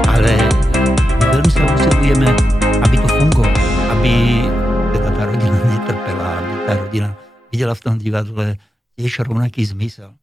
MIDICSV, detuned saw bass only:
0, 0, Header, 1, 2, 480
1, 0, Start_track
1, 0, Key_signature, -4, "minor"
1, 0, Tempo, 468750
1, 39, Time_signature, 4, 2, 24, 8
1, 9232, End_track
2, 0, Start_track
2, 0, Title_t, "Detuned saw bass"
2, 0, Program_c, 0, 39
2, 41, Note_on_c, 0, 36, 96
2, 376, Note_off_c, 0, 36, 0
2, 400, Note_on_c, 0, 36, 99
2, 736, Note_off_c, 0, 36, 0
2, 760, Note_on_c, 0, 36, 89
2, 1096, Note_off_c, 0, 36, 0
2, 1119, Note_on_c, 0, 36, 96
2, 1215, Note_off_c, 0, 36, 0
2, 1240, Note_on_c, 0, 36, 92
2, 1576, Note_off_c, 0, 36, 0
2, 1600, Note_on_c, 0, 36, 94
2, 1696, Note_off_c, 0, 36, 0
2, 1721, Note_on_c, 0, 36, 92
2, 1816, Note_off_c, 0, 36, 0
2, 1840, Note_on_c, 0, 36, 92
2, 1936, Note_off_c, 0, 36, 0
2, 1960, Note_on_c, 0, 32, 97
2, 2296, Note_off_c, 0, 32, 0
2, 2319, Note_on_c, 0, 32, 91
2, 2655, Note_off_c, 0, 32, 0
2, 2679, Note_on_c, 0, 32, 88
2, 3015, Note_off_c, 0, 32, 0
2, 3038, Note_on_c, 0, 32, 95
2, 3135, Note_off_c, 0, 32, 0
2, 3158, Note_on_c, 0, 32, 91
2, 3494, Note_off_c, 0, 32, 0
2, 3518, Note_on_c, 0, 32, 93
2, 3614, Note_off_c, 0, 32, 0
2, 3639, Note_on_c, 0, 29, 89
2, 5278, Note_off_c, 0, 29, 0
2, 9232, End_track
0, 0, End_of_file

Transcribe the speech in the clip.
Ale e, veľmi sa usilujeme, aby to fungovalo. Aby teda tá rodina netrpela, aby tá rodina videla v tom divadle tiež rovnaký zmysel.